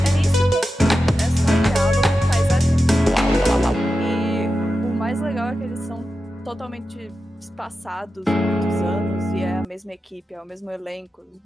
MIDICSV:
0, 0, Header, 1, 6, 480
1, 0, Start_track
1, 0, Key_signature, 3, "minor"
1, 0, Tempo, 566038
1, 1251, Time_signature, 4, 2, 24, 8
1, 8182, End_track
2, 0, Start_track
2, 0, Title_t, "Digital synth lead"
2, 0, Program_c, 0, 84
2, 289, Note_on_c, 0, 71, 90
2, 384, Note_off_c, 0, 71, 0
2, 440, Note_on_c, 0, 71, 72
2, 498, Note_off_c, 0, 71, 0
2, 1485, Note_on_c, 0, 73, 96
2, 2171, Note_off_c, 0, 73, 0
2, 2835, Note_on_c, 0, 71, 91
2, 2896, Note_off_c, 0, 71, 0
2, 2926, Note_on_c, 0, 71, 82
2, 3023, Note_off_c, 0, 71, 0
2, 8182, End_track
3, 0, Start_track
3, 0, Title_t, "Clean electric guitar"
3, 0, Program_c, 1, 27
3, 676, Note_on_c, 1, 57, 90
3, 681, Note_on_c, 1, 61, 87
3, 683, Note_on_c, 1, 68, 99
3, 688, Note_on_c, 1, 64, 88
3, 778, Note_off_c, 1, 61, 0
3, 778, Note_off_c, 1, 64, 0
3, 778, Note_off_c, 1, 68, 0
3, 779, Note_off_c, 1, 57, 0
3, 1249, Note_on_c, 1, 57, 91
3, 1252, Note_on_c, 1, 61, 82
3, 1254, Note_on_c, 1, 68, 100
3, 1256, Note_on_c, 1, 64, 86
3, 1403, Note_off_c, 1, 57, 0
3, 1403, Note_off_c, 1, 61, 0
3, 1403, Note_off_c, 1, 64, 0
3, 1403, Note_off_c, 1, 68, 0
3, 2451, Note_on_c, 1, 57, 87
3, 2451, Note_on_c, 1, 61, 75
3, 2452, Note_on_c, 1, 68, 92
3, 2453, Note_on_c, 1, 64, 76
3, 2661, Note_off_c, 1, 61, 0
3, 2661, Note_off_c, 1, 64, 0
3, 2661, Note_off_c, 1, 68, 0
3, 2662, Note_off_c, 1, 57, 0
3, 2687, Note_on_c, 1, 57, 87
3, 2691, Note_on_c, 1, 61, 74
3, 2693, Note_on_c, 1, 64, 74
3, 2697, Note_on_c, 1, 69, 91
3, 2842, Note_off_c, 1, 57, 0
3, 2842, Note_off_c, 1, 64, 0
3, 2842, Note_off_c, 1, 69, 0
3, 2843, Note_off_c, 1, 61, 0
3, 2929, Note_on_c, 1, 57, 83
3, 2931, Note_on_c, 1, 61, 77
3, 2932, Note_on_c, 1, 68, 93
3, 2934, Note_on_c, 1, 64, 77
3, 3141, Note_off_c, 1, 57, 0
3, 3141, Note_off_c, 1, 61, 0
3, 3141, Note_off_c, 1, 64, 0
3, 3141, Note_off_c, 1, 68, 0
3, 3169, Note_on_c, 1, 42, 69
3, 3170, Note_on_c, 1, 57, 63
3, 3170, Note_on_c, 1, 64, 65
3, 3173, Note_on_c, 1, 61, 64
3, 3174, Note_on_c, 1, 68, 76
3, 6988, Note_off_c, 1, 42, 0
3, 6988, Note_off_c, 1, 57, 0
3, 6988, Note_off_c, 1, 61, 0
3, 6988, Note_off_c, 1, 64, 0
3, 6988, Note_off_c, 1, 68, 0
3, 7008, Note_on_c, 1, 42, 71
3, 7009, Note_on_c, 1, 57, 67
3, 7010, Note_on_c, 1, 64, 66
3, 7012, Note_on_c, 1, 61, 62
3, 7013, Note_on_c, 1, 68, 76
3, 8182, Note_off_c, 1, 42, 0
3, 8182, Note_off_c, 1, 57, 0
3, 8182, Note_off_c, 1, 61, 0
3, 8182, Note_off_c, 1, 64, 0
3, 8182, Note_off_c, 1, 68, 0
3, 8182, End_track
4, 0, Start_track
4, 0, Title_t, "Wobble bass"
4, 0, Program_c, 2, 39
4, 2598, Note_on_c, 2, 30, 98
4, 2916, Note_off_c, 2, 30, 0
4, 2930, Note_on_c, 2, 35, 95
4, 3156, Note_off_c, 2, 35, 0
4, 8182, End_track
5, 0, Start_track
5, 0, Title_t, "Fingered electric bass"
5, 0, Program_c, 3, 33
5, 0, Note_on_c, 3, 30, 100
5, 415, Note_off_c, 3, 30, 0
5, 677, Note_on_c, 3, 28, 99
5, 1374, Note_off_c, 3, 28, 0
5, 1397, Note_on_c, 3, 30, 100
5, 1715, Note_off_c, 3, 30, 0
5, 1731, Note_on_c, 3, 30, 96
5, 1855, Note_off_c, 3, 30, 0
5, 1877, Note_on_c, 3, 30, 101
5, 2094, Note_off_c, 3, 30, 0
5, 2118, Note_on_c, 3, 28, 97
5, 2575, Note_off_c, 3, 28, 0
5, 8182, End_track
6, 0, Start_track
6, 0, Title_t, "Drums"
6, 51, Note_on_c, 9, 46, 80
6, 135, Note_off_c, 9, 46, 0
6, 200, Note_on_c, 9, 46, 30
6, 284, Note_off_c, 9, 46, 0
6, 291, Note_on_c, 9, 46, 43
6, 376, Note_off_c, 9, 46, 0
6, 439, Note_on_c, 9, 46, 23
6, 524, Note_off_c, 9, 46, 0
6, 531, Note_on_c, 9, 37, 58
6, 531, Note_on_c, 9, 46, 81
6, 616, Note_off_c, 9, 37, 0
6, 616, Note_off_c, 9, 46, 0
6, 680, Note_on_c, 9, 46, 31
6, 694, Note_off_c, 9, 46, 0
6, 694, Note_on_c, 9, 46, 27
6, 741, Note_off_c, 9, 46, 0
6, 741, Note_on_c, 9, 46, 14
6, 755, Note_off_c, 9, 46, 0
6, 755, Note_on_c, 9, 46, 13
6, 770, Note_off_c, 9, 46, 0
6, 770, Note_on_c, 9, 39, 120
6, 770, Note_on_c, 9, 46, 44
6, 855, Note_off_c, 9, 39, 0
6, 855, Note_off_c, 9, 46, 0
6, 918, Note_on_c, 9, 36, 105
6, 918, Note_on_c, 9, 46, 22
6, 1002, Note_off_c, 9, 46, 0
6, 1003, Note_off_c, 9, 36, 0
6, 1010, Note_on_c, 9, 46, 80
6, 1095, Note_off_c, 9, 46, 0
6, 1158, Note_on_c, 9, 46, 34
6, 1243, Note_off_c, 9, 46, 0
6, 1251, Note_on_c, 9, 46, 44
6, 1335, Note_off_c, 9, 46, 0
6, 1400, Note_on_c, 9, 39, 37
6, 1400, Note_on_c, 9, 46, 22
6, 1484, Note_off_c, 9, 39, 0
6, 1484, Note_off_c, 9, 46, 0
6, 1491, Note_on_c, 9, 37, 40
6, 1491, Note_on_c, 9, 46, 81
6, 1575, Note_off_c, 9, 37, 0
6, 1575, Note_off_c, 9, 46, 0
6, 1639, Note_on_c, 9, 46, 33
6, 1724, Note_off_c, 9, 46, 0
6, 1731, Note_on_c, 9, 39, 121
6, 1731, Note_on_c, 9, 46, 44
6, 1816, Note_off_c, 9, 39, 0
6, 1816, Note_off_c, 9, 46, 0
6, 1879, Note_on_c, 9, 46, 21
6, 1963, Note_off_c, 9, 46, 0
6, 1972, Note_on_c, 9, 46, 80
6, 2056, Note_off_c, 9, 46, 0
6, 2119, Note_on_c, 9, 46, 32
6, 2204, Note_off_c, 9, 46, 0
6, 2210, Note_on_c, 9, 46, 43
6, 2295, Note_off_c, 9, 46, 0
6, 2359, Note_on_c, 9, 46, 22
6, 2444, Note_off_c, 9, 46, 0
6, 2450, Note_on_c, 9, 37, 59
6, 2450, Note_on_c, 9, 46, 78
6, 2535, Note_off_c, 9, 37, 0
6, 2535, Note_off_c, 9, 46, 0
6, 2598, Note_on_c, 9, 46, 33
6, 2683, Note_off_c, 9, 46, 0
6, 2691, Note_on_c, 9, 39, 115
6, 2691, Note_on_c, 9, 46, 45
6, 2776, Note_off_c, 9, 39, 0
6, 2776, Note_off_c, 9, 46, 0
6, 2837, Note_on_c, 9, 37, 36
6, 2837, Note_on_c, 9, 46, 21
6, 2848, Note_off_c, 9, 37, 0
6, 2848, Note_on_c, 9, 37, 29
6, 2898, Note_off_c, 9, 37, 0
6, 2898, Note_on_c, 9, 37, 24
6, 2922, Note_off_c, 9, 46, 0
6, 2929, Note_off_c, 9, 37, 0
6, 2929, Note_on_c, 9, 37, 21
6, 2929, Note_on_c, 9, 46, 78
6, 2979, Note_off_c, 9, 37, 0
6, 2979, Note_on_c, 9, 37, 18
6, 3010, Note_off_c, 9, 37, 0
6, 3010, Note_on_c, 9, 37, 14
6, 3014, Note_off_c, 9, 46, 0
6, 3078, Note_on_c, 9, 46, 34
6, 3095, Note_off_c, 9, 37, 0
6, 3163, Note_off_c, 9, 46, 0
6, 8182, End_track
0, 0, End_of_file